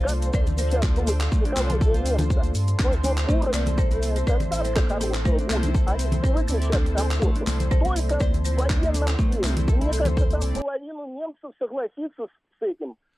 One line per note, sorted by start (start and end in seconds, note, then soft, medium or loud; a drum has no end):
0.00 0.30 C2 loud
0.00 0.56 D4 medium
0.00 0.55 F4 medium
0.00 0.56 A4 medium
0.00 10.62 A4 medium
0.00 0.35 C5 loud
0.00 0.55 C5 medium
0.00 2.75 D5 medium
0.00 2.76 F5 medium
0.00 10.62 C6 medium
0.08 open hi-hat medium
0.08 high conga medium
0.08 shekere loud
0.22 closed hi-hat medium
0.22 shekere soft
0.33 1.28 D2 loud
0.33 0.46 C5 medium
0.33 0.59 D5 loud
0.33 kick loud
0.33 muted conga soft
0.33 high conga medium
0.33 shekere medium
0.47 closed hi-hat soft
0.47 low conga medium
0.47 shekere soft
0.58 0.80 D4 medium
0.58 0.80 F4 medium
0.58 0.80 A4 medium
0.58 0.80 C5 medium
0.58 1.53 C5 loud
0.58 open hi-hat medium
0.58 shekere medium
0.71 closed hi-hat medium
0.71 muted conga soft
0.71 shekere soft
0.82 0.95 D4 medium
0.82 1.54 D4 medium
0.82 1.54 F4 medium
0.82 1.54 A4 medium
0.82 1.54 C5 medium
0.82 kick loud
0.82 clap medium
0.82 high conga medium
0.82 shekere medium
0.96 closed hi-hat soft
0.96 high conga medium
0.96 shekere soft
1.07 1.19 D4 medium
1.07 open hi-hat medium
1.07 muted conga medium
1.07 shekere loud
1.20 clap medium
1.20 closed hi-hat medium
1.20 shekere soft
1.32 1.44 A3 medium
1.32 kick loud
1.32 shekere medium
1.45 1.51 D4 medium
1.45 closed hi-hat soft
1.45 shekere soft
1.56 2.05 C2 loud
1.56 2.52 D4 loud
1.56 2.52 F4 medium
1.56 2.52 A4 medium
1.56 2.52 C5 loud
1.56 clap medium
1.56 open hi-hat medium
1.56 muted conga soft
1.56 high conga medium
1.56 shekere loud
1.70 closed hi-hat medium
1.70 low conga medium
1.70 shekere soft
1.81 1.93 A4 medium
1.81 kick loud
1.81 shekere medium
1.94 2.05 F4 medium
1.94 closed hi-hat soft
1.94 muted conga soft
1.94 shekere soft
2.06 2.51 D2 loud
2.06 open hi-hat medium
2.06 shekere medium
2.19 closed hi-hat medium
2.19 high conga medium
2.19 low conga loud
2.19 shekere soft
2.30 2.42 C5 medium
2.30 kick loud
2.30 muted conga soft
2.30 shekere medium
2.43 closed hi-hat soft
2.43 high conga medium
2.43 shekere soft
2.55 2.75 G2 loud
2.55 open hi-hat medium
2.55 shekere medium
2.68 closed hi-hat medium
2.68 muted conga soft
2.68 shekere soft
2.79 3.25 D2 medium
2.79 3.51 C4 medium
2.79 2.91 D4 medium
2.79 3.51 E4 medium
2.79 3.51 A4 medium
2.79 3.51 C5 medium
2.79 10.62 C5 medium
2.79 6.69 E5 medium
2.79 kick loud
2.79 clap medium
2.79 high conga medium
2.79 shekere medium
2.92 closed hi-hat soft
2.92 high conga medium
2.92 shekere soft
3.04 3.16 D4 medium
3.04 open hi-hat medium
3.04 muted conga medium
3.04 shekere medium
3.17 clap medium
3.17 closed hi-hat medium
3.17 shekere soft
3.29 3.41 A3 medium
3.29 3.55 C5 loud
3.29 kick loud
3.29 shekere medium
3.42 3.48 D4 medium
3.42 closed hi-hat soft
3.42 shekere soft
3.53 4.23 C2 loud
3.53 4.49 C4 medium
3.53 4.49 E4 medium
3.53 4.49 A4 medium
3.53 4.49 C5 medium
3.53 3.65 D5 loud
3.53 clap medium
3.53 open hi-hat medium
3.53 muted conga soft
3.53 high conga medium
3.53 shekere medium
3.66 closed hi-hat medium
3.66 low conga medium
3.66 shekere soft
3.78 3.90 A4 medium
3.78 4.15 C5 loud
3.78 kick loud
3.78 shekere medium
3.91 4.01 E4 medium
3.91 closed hi-hat soft
3.91 muted conga medium
3.91 shekere soft
4.02 open hi-hat medium
4.02 high conga medium
4.02 shekere medium
4.16 4.27 C5 medium
4.16 closed hi-hat medium
4.16 shekere soft
4.27 4.39 C5 medium
4.27 4.62 D5 loud
4.27 kick loud
4.27 muted conga soft
4.27 high conga medium
4.27 shekere medium
4.40 closed hi-hat soft
4.40 low conga medium
4.40 shekere soft
4.52 5.35 A1 medium
4.52 4.73 C4 medium
4.52 4.73 E4 medium
4.52 4.74 A4 medium
4.52 4.74 C5 medium
4.52 open hi-hat medium
4.52 shekere medium
4.64 4.77 C5 medium
4.64 closed hi-hat medium
4.64 muted conga soft
4.64 shekere soft
4.76 5.47 C4 medium
4.76 4.88 D4 medium
4.76 5.47 E4 medium
4.76 5.47 A4 medium
4.76 5.00 A4 loud
4.76 5.47 C5 medium
4.76 kick loud
4.76 clap medium
4.76 high conga medium
4.76 shekere soft
4.89 closed hi-hat soft
4.89 high conga medium
4.89 shekere soft
5.00 5.13 D4 medium
5.00 5.26 A4 medium
5.00 open hi-hat medium
5.00 muted conga medium
5.00 shekere medium
5.14 clap medium
5.14 closed hi-hat medium
5.14 shekere soft
5.25 5.37 A3 medium
5.25 5.71 C5 medium
5.25 kick loud
5.25 shekere medium
5.38 5.45 D4 medium
5.38 closed hi-hat soft
5.38 shekere soft
5.49 6.20 C2 loud
5.49 6.46 C4 loud
5.49 6.46 E4 medium
5.49 6.46 A4 medium
5.49 6.46 C5 loud
5.49 clap medium
5.49 open hi-hat medium
5.49 muted conga soft
5.49 high conga medium
5.49 shekere medium
5.63 closed hi-hat medium
5.63 low conga medium
5.63 shekere soft
5.74 5.86 A4 medium
5.74 kick loud
5.74 shekere medium
5.87 5.98 E4 medium
5.87 closed hi-hat soft
5.87 muted conga medium
5.87 shekere soft
5.99 open hi-hat medium
5.99 shekere medium
6.12 closed hi-hat medium
6.12 high conga medium
6.12 low conga loud
6.12 shekere soft
6.24 6.69 C5 medium
6.24 6.36 C5 medium
6.24 kick loud
6.24 muted conga soft
6.24 shekere medium
6.37 6.46 A1 loud
6.37 closed hi-hat soft
6.37 high conga medium
6.37 shekere soft
6.48 7.19 D2 medium
6.48 6.70 C4 medium
6.48 6.70 E4 medium
6.48 6.70 A4 medium
6.48 6.70 D5 loud
6.48 open hi-hat medium
6.48 shekere medium
6.62 closed hi-hat medium
6.62 muted conga soft
6.62 shekere soft
6.73 7.44 C4 medium
6.73 6.85 D4 medium
6.73 7.44 E4 medium
6.73 6.96 A4 medium
6.73 7.44 A4 medium
6.73 7.44 C5 medium
6.73 10.62 D5 medium
6.73 kick loud
6.73 clap medium
6.73 high conga medium
6.73 shekere soft
6.86 closed hi-hat soft
6.86 high conga medium
6.86 shekere soft
6.97 7.10 D4 medium
6.97 7.73 A4 loud
6.97 open hi-hat medium
6.97 muted conga medium
6.97 shekere medium
7.11 clap medium
7.11 closed hi-hat medium
7.11 shekere soft
7.22 7.34 A3 medium
7.22 kick loud
7.22 shekere soft
7.35 7.42 D4 medium
7.35 closed hi-hat soft
7.35 shekere soft
7.46 8.17 C2 loud
7.46 8.42 C4 medium
7.46 8.42 E4 medium
7.46 8.42 A4 medium
7.46 8.42 C5 medium
7.46 clap medium
7.46 open hi-hat medium
7.46 muted conga soft
7.46 high conga medium
7.46 shekere medium
7.60 closed hi-hat medium
7.60 low conga medium
7.60 shekere soft
7.71 7.83 A4 medium
7.71 8.22 C5 loud
7.71 kick loud
7.71 shekere soft
7.85 7.95 E4 medium
7.85 closed hi-hat soft
7.85 muted conga medium
7.85 shekere soft
7.96 open hi-hat medium
7.96 high conga medium
7.96 shekere medium
8.09 closed hi-hat medium
8.09 shekere soft
8.20 9.15 D2 loud
8.20 8.33 C5 medium
8.20 8.46 D5 loud
8.20 kick loud
8.20 muted conga soft
8.20 high conga medium
8.20 shekere medium
8.34 closed hi-hat soft
8.34 low conga medium
8.34 shekere soft
8.45 8.67 C4 medium
8.45 8.67 E4 medium
8.45 8.67 A4 medium
8.45 9.39 C5 medium
8.45 8.67 C5 medium
8.45 open hi-hat medium
8.45 shekere medium
8.58 closed hi-hat medium
8.58 muted conga medium
8.58 shekere soft
8.70 9.41 C4 medium
8.70 8.82 D4 medium
8.70 9.41 E4 medium
8.70 9.41 A4 medium
8.70 9.41 C5 medium
8.70 kick loud
8.70 clap loud
8.70 high conga medium
8.70 shekere soft
8.83 closed hi-hat soft
8.83 high conga medium
8.83 shekere soft
8.94 9.06 D4 medium
8.94 open hi-hat medium
8.94 muted conga medium
8.94 shekere medium
9.08 clap medium
9.08 closed hi-hat medium
9.08 shekere soft
9.19 9.31 A3 medium
9.19 kick loud
9.19 shekere soft
9.32 9.38 D4 medium
9.32 closed hi-hat soft
9.32 shekere soft
9.43 10.08 C2 loud
9.43 10.39 C4 loud
9.43 10.39 E4 medium
9.43 10.39 A4 medium
9.43 10.39 C5 loud
9.43 clap medium
9.43 open hi-hat loud
9.43 muted conga soft
9.43 high conga medium
9.43 shekere medium
9.57 closed hi-hat medium
9.57 low conga medium
9.57 shekere soft
9.68 9.80 A4 medium
9.68 kick loud
9.68 shekere medium
9.81 9.91 E4 medium
9.81 closed hi-hat soft
9.81 muted conga medium
9.81 shekere soft
9.93 10.16 A4 medium
9.93 open hi-hat medium
9.93 shekere medium
10.05 10.41 D2 loud
10.05 closed hi-hat medium
10.05 high conga medium
10.05 low conga loud
10.05 shekere soft
10.17 10.62 A4 medium
10.17 10.29 C5 medium
10.17 kick loud
10.17 muted conga soft
10.17 shekere soft
10.30 closed hi-hat soft
10.30 high conga medium
10.30 shekere soft
10.41 10.52 C2 loud
10.41 10.62 C4 medium
10.41 10.62 E4 medium
10.41 10.62 A4 medium
10.41 10.62 D5 loud
10.41 open hi-hat loud
10.41 shekere medium
10.55 10.62 D1 medium
10.55 closed hi-hat medium
10.55 muted conga medium
10.55 shekere soft